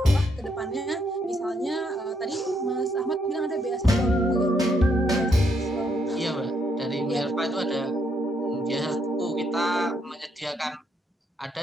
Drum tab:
CC |x-----------------------|x-----------------------|
HH |x-----------------------|------------------------|
SD |------------------o--o-o|------------------------|
BD |o-----------------oo--o-|o-----------------------|